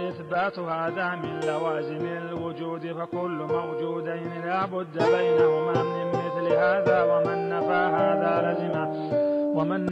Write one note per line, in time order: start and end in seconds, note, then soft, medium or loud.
0.00 1.23 A#4 medium
0.11 0.78 G2 medium
0.88 1.99 F4 soft
1.24 1.91 G2 medium
1.24 1.42 G4 soft
1.42 3.48 A#4 soft
2.00 3.11 F4 soft
2.36 3.03 G2 medium
3.12 4.24 F4 soft
3.49 4.16 G2 medium
3.49 4.57 A#4 soft
4.25 4.57 F4 soft
4.61 5.29 D#3 medium
4.99 5.36 F4 medium
4.99 5.37 A#4 medium
5.38 5.74 F4 medium
5.38 5.74 A#4 medium
5.74 6.41 D#3 medium
5.74 5.80 G4 medium
5.74 6.12 C5 medium
6.13 6.18 G4 medium
6.13 6.50 C5 medium
6.50 6.55 A#4 medium
6.50 6.85 D5 medium
6.86 7.53 D#3 medium
6.86 6.92 A#4 medium
6.86 7.23 D5 medium
7.25 9.11 G4 medium
7.61 9.06 D#4 soft
7.98 8.36 G3 medium
8.36 8.73 F3 medium
8.73 9.10 D#3 medium
9.11 9.78 D3 medium
9.11 9.89 D4 soft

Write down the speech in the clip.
إثبات هذا من لوازم الوجود فكل موجودين لا بد بينهما من مثل هذا ومن نفى هذا لزمه. ومن